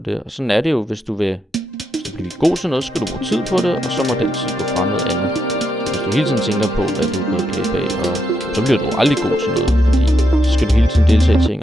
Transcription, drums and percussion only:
1.54 closed hi-hat medium
1.80 closed hi-hat medium
1.94 closed hi-hat medium
2.05 closed hi-hat medium
2.31 closed hi-hat soft
2.45 closed hi-hat medium
2.56 closed hi-hat medium
2.81 closed hi-hat soft
2.96 closed hi-hat soft
3.07 closed hi-hat medium
3.32 closed hi-hat soft
3.46 closed hi-hat medium
3.58 closed hi-hat medium
3.83 closed hi-hat medium
3.97 closed hi-hat soft
4.00 closed hi-hat soft
4.05 closed hi-hat soft
4.08 closed hi-hat medium
4.34 closed hi-hat soft
4.48 closed hi-hat medium
4.59 closed hi-hat soft
4.68 closed hi-hat soft
4.76 closed hi-hat medium
4.99 closed hi-hat medium
5.10 closed hi-hat medium
5.36 closed hi-hat soft
5.50 closed hi-hat medium
5.61 closed hi-hat medium
5.86 closed hi-hat medium
5.94 closed hi-hat soft
6.12 closed hi-hat medium
6.37 closed hi-hat soft
6.52 closed hi-hat medium
6.63 closed hi-hat medium
6.88 closed hi-hat soft
6.95 closed hi-hat soft
7.02 closed hi-hat medium
7.08 closed hi-hat soft
7.14 closed hi-hat medium
7.39 closed hi-hat soft
7.53 closed hi-hat medium
7.64 closed hi-hat medium
7.90 closed hi-hat medium
8.04 closed hi-hat medium
8.15 closed hi-hat medium
8.41 closed hi-hat soft
8.55 closed hi-hat medium
8.66 closed hi-hat medium
8.91 closed hi-hat soft
9.06 closed hi-hat soft
9.17 closed hi-hat medium
9.57 closed hi-hat soft
9.68 closed hi-hat medium
9.93 closed hi-hat medium
10.07 closed hi-hat soft
10.19 closed hi-hat medium
10.44 closed hi-hat soft
10.58 closed hi-hat soft
10.69 closed hi-hat medium
10.95 closed hi-hat soft
11.09 closed hi-hat soft
11.20 closed hi-hat medium

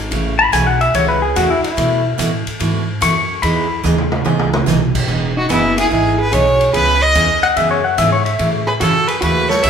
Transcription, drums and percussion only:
0.12 ride medium
0.53 hi-hat pedal medium
0.53 ride medium
0.81 ride soft
0.95 ride medium
1.36 hi-hat pedal soft
1.36 ride medium
1.64 ride medium
1.78 ride medium
2.19 hi-hat pedal medium
2.19 ride medium
2.47 ride medium
2.60 ride medium
3.02 hi-hat pedal medium
3.02 ride medium
3.43 ride medium
3.84 hi-hat pedal medium
3.84 mid tom soft
3.98 mid tom medium
4.12 mid tom medium
4.26 mid tom medium
4.39 mid tom medium
4.53 mid tom loud
4.67 snare medium
4.67 hi-hat pedal medium
4.95 kick medium
4.95 crash medium
5.50 hi-hat pedal medium
5.50 ride medium
5.78 ride medium
6.33 hi-hat pedal medium
6.33 ride medium
6.61 ride soft
6.74 ride medium
7.15 hi-hat pedal soft
7.15 ride medium
7.43 ride soft
7.57 ride medium
7.98 hi-hat pedal medium
7.98 ride medium
8.26 ride soft
8.39 ride medium
8.81 hi-hat pedal soft
8.81 ride medium
9.08 ride medium
9.22 ride medium
9.50 snare medium
9.63 hi-hat pedal medium
9.63 ride medium

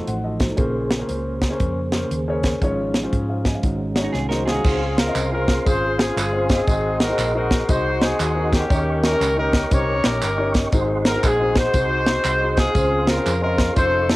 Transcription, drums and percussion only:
0.07 closed hi-hat medium
0.40 kick loud
0.40 snare loud
0.40 closed hi-hat medium
0.57 kick loud
0.57 closed hi-hat medium
0.91 snare loud
0.91 closed hi-hat medium
1.09 closed hi-hat medium
1.42 kick medium
1.42 snare loud
1.42 closed hi-hat medium
1.60 kick loud
1.60 closed hi-hat medium
1.92 snare loud
1.92 closed hi-hat medium
2.11 closed hi-hat medium
2.43 kick medium
2.43 snare loud
2.43 closed hi-hat medium
2.62 kick loud
2.62 closed hi-hat medium
2.94 snare loud
2.94 closed hi-hat medium
3.13 kick medium
3.13 closed hi-hat medium
3.45 kick medium
3.45 snare loud
3.45 closed hi-hat medium
3.63 kick loud
3.63 closed hi-hat medium
3.96 snare loud
3.96 closed hi-hat medium
4.14 snare medium
4.31 snare medium
4.48 snare medium
4.64 kick loud
4.64 crash loud
4.64 tambourine medium
4.98 snare loud
4.98 closed hi-hat medium
4.98 tambourine medium
5.16 clap medium
5.16 closed hi-hat medium
5.16 tambourine medium
5.48 kick medium
5.48 snare loud
5.48 closed hi-hat medium
5.48 tambourine soft
5.66 kick loud
5.66 closed hi-hat medium
5.66 tambourine medium
5.99 snare loud
5.99 closed hi-hat medium
5.99 tambourine medium
6.18 clap loud
6.18 closed hi-hat medium
6.18 tambourine loud
6.49 kick loud
6.49 snare loud
6.49 closed hi-hat medium
6.49 tambourine medium
6.67 kick loud
6.67 closed hi-hat medium
6.67 tambourine medium
7.00 snare loud
7.00 closed hi-hat medium
7.00 tambourine medium
7.18 clap medium
7.18 closed hi-hat medium
7.18 tambourine medium
7.51 kick medium
7.51 snare loud
7.51 closed hi-hat medium
7.51 tambourine soft
7.69 kick loud
7.69 closed hi-hat loud
7.69 tambourine medium
8.01 snare loud
8.01 closed hi-hat medium
8.01 tambourine medium
8.20 clap loud
8.20 closed hi-hat medium
8.20 tambourine loud
8.53 kick loud
8.53 snare loud
8.53 closed hi-hat medium
8.53 tambourine medium
8.70 kick loud
8.70 closed hi-hat medium
8.70 tambourine medium
9.04 snare loud
9.04 closed hi-hat medium
9.04 tambourine medium
9.22 clap medium
9.22 closed hi-hat medium
9.22 tambourine medium
9.53 kick medium
9.53 snare loud
9.53 closed hi-hat medium
9.53 tambourine medium
9.71 kick loud
9.71 closed hi-hat loud
9.71 tambourine medium
10.04 snare loud
10.04 closed hi-hat medium
10.04 tambourine medium
10.22 clap loud
10.22 closed hi-hat medium
10.22 tambourine loud
10.54 kick loud
10.54 snare loud
10.54 closed hi-hat medium
10.54 tambourine medium
10.72 kick loud
10.72 closed hi-hat medium
10.72 tambourine medium
11.05 snare loud
11.05 closed hi-hat medium
11.05 tambourine medium
11.23 kick medium
11.23 clap medium
11.23 closed hi-hat medium
11.23 tambourine medium
11.56 kick medium
11.56 snare loud
11.56 closed hi-hat medium
11.56 tambourine soft
11.74 kick loud
11.74 closed hi-hat medium
11.74 tambourine medium
12.06 snare loud
12.06 closed hi-hat medium
12.06 tambourine medium
12.25 clap loud
12.25 closed hi-hat medium
12.25 tambourine medium
12.57 kick medium
12.57 snare loud
12.57 closed hi-hat medium
12.57 tambourine medium
12.75 kick loud
12.75 closed hi-hat medium
12.75 tambourine medium
13.07 snare loud
13.07 closed hi-hat medium
13.07 tambourine medium
13.26 clap medium
13.26 closed hi-hat medium
13.26 tambourine medium
13.58 kick medium
13.58 snare loud
13.58 closed hi-hat medium
13.58 tambourine medium
13.76 kick loud
13.76 closed hi-hat medium
13.76 tambourine medium
14.09 snare loud
14.09 closed hi-hat medium
14.09 tambourine medium

